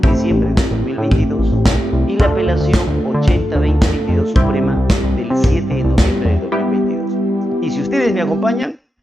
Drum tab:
SD |--o---o-|--o---o-|--o---o-|--------|
BD |o-o-o-o-|o-o-o-o-|o-o-o-o-|--------|